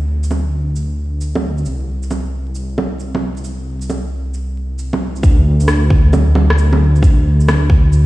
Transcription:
0, 0, Header, 1, 3, 480
1, 0, Start_track
1, 0, Tempo, 447761
1, 1772, Time_signature, 4, 2, 24, 8
1, 8635, End_track
2, 0, Start_track
2, 0, Title_t, "Detuned saw bass"
2, 0, Program_c, 0, 39
2, 0, Note_on_c, 0, 38, 81
2, 1756, Note_off_c, 0, 38, 0
2, 1774, Note_on_c, 0, 36, 83
2, 5596, Note_off_c, 0, 36, 0
2, 5609, Note_on_c, 0, 38, 88
2, 8635, Note_off_c, 0, 38, 0
2, 8635, End_track
3, 0, Start_track
3, 0, Title_t, "Drums"
3, 251, Note_on_c, 9, 82, 52
3, 329, Note_off_c, 9, 82, 0
3, 329, Note_on_c, 9, 61, 33
3, 329, Note_on_c, 9, 82, 51
3, 436, Note_off_c, 9, 61, 0
3, 436, Note_off_c, 9, 82, 0
3, 814, Note_on_c, 9, 82, 52
3, 921, Note_off_c, 9, 82, 0
3, 1296, Note_on_c, 9, 82, 51
3, 1404, Note_off_c, 9, 82, 0
3, 1452, Note_on_c, 9, 61, 59
3, 1559, Note_off_c, 9, 61, 0
3, 1692, Note_on_c, 9, 82, 28
3, 1773, Note_off_c, 9, 82, 0
3, 1773, Note_on_c, 9, 82, 52
3, 1880, Note_off_c, 9, 82, 0
3, 2173, Note_on_c, 9, 82, 53
3, 2258, Note_off_c, 9, 82, 0
3, 2258, Note_on_c, 9, 61, 33
3, 2258, Note_on_c, 9, 82, 50
3, 2366, Note_off_c, 9, 61, 0
3, 2366, Note_off_c, 9, 82, 0
3, 2734, Note_on_c, 9, 82, 51
3, 2841, Note_off_c, 9, 82, 0
3, 2979, Note_on_c, 9, 61, 58
3, 3087, Note_off_c, 9, 61, 0
3, 3213, Note_on_c, 9, 82, 51
3, 3321, Note_off_c, 9, 82, 0
3, 3373, Note_on_c, 9, 61, 57
3, 3480, Note_off_c, 9, 61, 0
3, 3612, Note_on_c, 9, 82, 28
3, 3690, Note_off_c, 9, 82, 0
3, 3690, Note_on_c, 9, 82, 50
3, 3798, Note_off_c, 9, 82, 0
3, 4089, Note_on_c, 9, 82, 51
3, 4177, Note_off_c, 9, 82, 0
3, 4177, Note_on_c, 9, 61, 33
3, 4177, Note_on_c, 9, 82, 51
3, 4284, Note_off_c, 9, 61, 0
3, 4284, Note_off_c, 9, 82, 0
3, 4651, Note_on_c, 9, 82, 50
3, 4758, Note_off_c, 9, 82, 0
3, 5130, Note_on_c, 9, 82, 52
3, 5238, Note_off_c, 9, 82, 0
3, 5286, Note_on_c, 9, 61, 57
3, 5393, Note_off_c, 9, 61, 0
3, 5529, Note_on_c, 9, 82, 27
3, 5609, Note_off_c, 9, 82, 0
3, 5609, Note_on_c, 9, 36, 119
3, 5609, Note_on_c, 9, 82, 58
3, 5716, Note_off_c, 9, 36, 0
3, 5717, Note_off_c, 9, 82, 0
3, 6006, Note_on_c, 9, 82, 60
3, 6087, Note_off_c, 9, 82, 0
3, 6087, Note_on_c, 9, 37, 105
3, 6087, Note_on_c, 9, 82, 59
3, 6194, Note_off_c, 9, 37, 0
3, 6194, Note_off_c, 9, 82, 0
3, 6329, Note_on_c, 9, 36, 107
3, 6436, Note_off_c, 9, 36, 0
3, 6573, Note_on_c, 9, 61, 63
3, 6573, Note_on_c, 9, 82, 58
3, 6680, Note_off_c, 9, 61, 0
3, 6680, Note_off_c, 9, 82, 0
3, 6811, Note_on_c, 9, 61, 70
3, 6918, Note_off_c, 9, 61, 0
3, 6970, Note_on_c, 9, 37, 108
3, 7055, Note_on_c, 9, 82, 60
3, 7077, Note_off_c, 9, 37, 0
3, 7162, Note_off_c, 9, 82, 0
3, 7210, Note_on_c, 9, 61, 67
3, 7318, Note_off_c, 9, 61, 0
3, 7456, Note_on_c, 9, 82, 32
3, 7530, Note_on_c, 9, 36, 123
3, 7540, Note_off_c, 9, 82, 0
3, 7540, Note_on_c, 9, 82, 60
3, 7638, Note_off_c, 9, 36, 0
3, 7648, Note_off_c, 9, 82, 0
3, 7936, Note_on_c, 9, 82, 59
3, 8023, Note_off_c, 9, 82, 0
3, 8023, Note_on_c, 9, 37, 110
3, 8023, Note_on_c, 9, 61, 37
3, 8023, Note_on_c, 9, 82, 59
3, 8130, Note_off_c, 9, 37, 0
3, 8130, Note_off_c, 9, 61, 0
3, 8130, Note_off_c, 9, 82, 0
3, 8252, Note_on_c, 9, 36, 109
3, 8359, Note_off_c, 9, 36, 0
3, 8497, Note_on_c, 9, 82, 57
3, 8605, Note_off_c, 9, 82, 0
3, 8635, End_track
0, 0, End_of_file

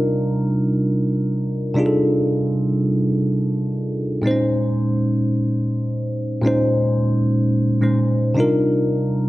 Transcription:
0, 0, Header, 1, 2, 480
1, 0, Start_track
1, 0, Tempo, 500000
1, 8912, End_track
2, 0, Start_track
2, 0, Title_t, "Tine electric piano"
2, 0, Program_c, 0, 4
2, 0, Control_c, 0, 64, 127
2, 0, Note_on_c, 0, 48, 82
2, 0, Note_on_c, 0, 55, 76
2, 0, Note_on_c, 0, 62, 79
2, 0, Note_on_c, 0, 63, 77
2, 0, Note_on_c, 0, 65, 74
2, 0, Note_on_c, 0, 70, 93
2, 1642, Note_off_c, 0, 48, 0
2, 1647, Note_off_c, 0, 55, 0
2, 1652, Note_off_c, 0, 62, 0
2, 1658, Note_off_c, 0, 63, 0
2, 1663, Note_off_c, 0, 65, 0
2, 1668, Note_off_c, 0, 70, 0
2, 1671, Note_on_c, 0, 48, 81
2, 1681, Note_on_c, 0, 55, 74
2, 1692, Note_on_c, 0, 62, 74
2, 1702, Note_on_c, 0, 63, 75
2, 1713, Note_on_c, 0, 65, 74
2, 1724, Note_on_c, 0, 68, 73
2, 1772, Note_off_c, 0, 68, 0
2, 1786, Note_on_c, 0, 69, 94
2, 3756, Note_off_c, 0, 48, 0
2, 3761, Note_off_c, 0, 55, 0
2, 3766, Note_off_c, 0, 62, 0
2, 3772, Note_off_c, 0, 63, 0
2, 3777, Note_off_c, 0, 65, 0
2, 3813, Note_off_c, 0, 69, 0
2, 4048, Note_on_c, 0, 46, 78
2, 4061, Note_on_c, 0, 56, 76
2, 4074, Note_on_c, 0, 60, 58
2, 4079, Control_c, 0, 64, 0
2, 4088, Note_on_c, 0, 63, 74
2, 4101, Note_on_c, 0, 72, 89
2, 4136, Note_off_c, 0, 60, 0
2, 4137, Note_on_c, 0, 61, 77
2, 4243, Control_c, 0, 64, 127
2, 6133, Note_off_c, 0, 46, 0
2, 6140, Note_off_c, 0, 56, 0
2, 6153, Note_off_c, 0, 63, 0
2, 6160, Note_off_c, 0, 72, 0
2, 6162, Note_on_c, 0, 46, 83
2, 6176, Note_on_c, 0, 56, 72
2, 6178, Note_off_c, 0, 61, 0
2, 6189, Note_on_c, 0, 61, 75
2, 6202, Note_on_c, 0, 63, 76
2, 6215, Note_on_c, 0, 72, 92
2, 7466, Note_off_c, 0, 46, 0
2, 7473, Note_off_c, 0, 56, 0
2, 7480, Note_off_c, 0, 61, 0
2, 7487, Note_off_c, 0, 63, 0
2, 7493, Note_off_c, 0, 72, 0
2, 7496, Note_on_c, 0, 46, 59
2, 7503, Note_on_c, 0, 56, 53
2, 7510, Note_on_c, 0, 61, 54
2, 7516, Note_on_c, 0, 63, 57
2, 7523, Note_on_c, 0, 72, 65
2, 8011, Note_on_c, 0, 48, 82
2, 8022, Note_on_c, 0, 55, 74
2, 8028, Note_off_c, 0, 46, 0
2, 8031, Note_off_c, 0, 56, 0
2, 8032, Note_off_c, 0, 63, 0
2, 8032, Note_on_c, 0, 62, 75
2, 8035, Note_off_c, 0, 61, 0
2, 8041, Note_off_c, 0, 72, 0
2, 8043, Note_on_c, 0, 63, 74
2, 8044, Control_c, 0, 64, 0
2, 8053, Note_on_c, 0, 65, 71
2, 8064, Note_on_c, 0, 70, 93
2, 8194, Control_c, 0, 64, 127
2, 8912, Note_off_c, 0, 48, 0
2, 8912, Note_off_c, 0, 55, 0
2, 8912, Note_off_c, 0, 62, 0
2, 8912, Note_off_c, 0, 63, 0
2, 8912, Note_off_c, 0, 65, 0
2, 8912, Note_off_c, 0, 70, 0
2, 8912, End_track
0, 0, End_of_file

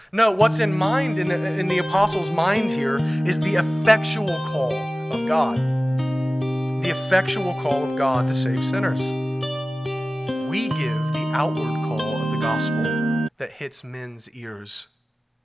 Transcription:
0, 0, Header, 1, 4, 480
1, 0, Start_track
1, 0, Tempo, 858369
1, 228, Time_signature, 6, 3, 24, 8
1, 7431, End_track
2, 0, Start_track
2, 0, Title_t, "Glockenspiel"
2, 0, Program_c, 0, 9
2, 5989, Note_on_c, 0, 84, 50
2, 6468, Note_off_c, 0, 84, 0
2, 6946, Note_on_c, 0, 91, 40
2, 7176, Note_off_c, 0, 91, 0
2, 7182, Note_on_c, 0, 91, 44
2, 7431, Note_off_c, 0, 91, 0
2, 7431, End_track
3, 0, Start_track
3, 0, Title_t, "Clean electric guitar"
3, 0, Program_c, 1, 27
3, 229, Note_on_c, 1, 51, 32
3, 469, Note_on_c, 1, 63, 30
3, 709, Note_on_c, 1, 67, 30
3, 950, Note_on_c, 1, 72, 35
3, 1186, Note_off_c, 1, 67, 0
3, 1189, Note_on_c, 1, 67, 30
3, 1430, Note_off_c, 1, 51, 0
3, 1431, Note_on_c, 1, 58, 31
3, 1673, Note_on_c, 1, 51, 34
3, 1911, Note_off_c, 1, 63, 0
3, 1913, Note_on_c, 1, 63, 30
3, 2151, Note_off_c, 1, 67, 0
3, 2153, Note_on_c, 1, 67, 30
3, 2391, Note_off_c, 1, 72, 0
3, 2393, Note_on_c, 1, 72, 36
3, 2629, Note_off_c, 1, 67, 0
3, 2631, Note_on_c, 1, 67, 34
3, 2632, Note_off_c, 1, 58, 0
3, 2870, Note_on_c, 1, 58, 35
3, 2873, Note_off_c, 1, 51, 0
3, 3111, Note_off_c, 1, 58, 0
3, 3111, Note_on_c, 1, 48, 35
3, 3348, Note_off_c, 1, 63, 0
3, 3351, Note_on_c, 1, 63, 32
3, 3586, Note_off_c, 1, 67, 0
3, 3589, Note_on_c, 1, 67, 33
3, 3826, Note_off_c, 1, 72, 0
3, 3828, Note_on_c, 1, 74, 39
3, 4064, Note_off_c, 1, 67, 0
3, 4071, Note_on_c, 1, 67, 35
3, 4311, Note_off_c, 1, 48, 0
3, 4312, Note_on_c, 1, 60, 33
3, 4554, Note_on_c, 1, 48, 34
3, 4790, Note_off_c, 1, 63, 0
3, 4793, Note_on_c, 1, 63, 36
3, 5024, Note_off_c, 1, 67, 0
3, 5029, Note_off_c, 1, 74, 0
3, 5030, Note_on_c, 1, 67, 33
3, 5271, Note_on_c, 1, 74, 39
3, 5506, Note_off_c, 1, 67, 0
3, 5510, Note_off_c, 1, 60, 0
3, 5512, Note_on_c, 1, 67, 32
3, 5751, Note_off_c, 1, 48, 0
3, 5752, Note_on_c, 1, 60, 32
3, 5988, Note_on_c, 1, 51, 40
3, 5990, Note_off_c, 1, 60, 0
3, 5990, Note_off_c, 1, 63, 0
3, 5990, Note_off_c, 1, 67, 0
3, 5990, Note_off_c, 1, 74, 0
3, 6232, Note_on_c, 1, 63, 36
3, 6470, Note_on_c, 1, 67, 37
3, 6707, Note_on_c, 1, 72, 48
3, 6943, Note_off_c, 1, 63, 0
3, 6945, Note_on_c, 1, 63, 37
3, 7185, Note_off_c, 1, 51, 0
3, 7185, Note_on_c, 1, 58, 38
3, 7431, Note_off_c, 1, 58, 0
3, 7431, Note_off_c, 1, 63, 0
3, 7431, Note_off_c, 1, 67, 0
3, 7431, Note_off_c, 1, 72, 0
3, 7431, End_track
4, 0, Start_track
4, 0, Title_t, "Ambient pad"
4, 0, Program_c, 2, 92
4, 5992, Note_on_c, 2, 55, 53
4, 5992, Note_on_c, 2, 60, 53
4, 5993, Note_on_c, 2, 67, 63
4, 5995, Note_on_c, 2, 51, 56
4, 5995, Note_on_c, 2, 58, 49
4, 7431, Note_off_c, 2, 51, 0
4, 7431, Note_off_c, 2, 55, 0
4, 7431, Note_off_c, 2, 58, 0
4, 7431, Note_off_c, 2, 60, 0
4, 7431, Note_off_c, 2, 67, 0
4, 7431, End_track
0, 0, End_of_file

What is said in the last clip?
No, what's in mind in the, in the apostle's mind here is the effectual call of God. The effectual call of God to save sinners. We give the outward call of the gospel that hits men's ears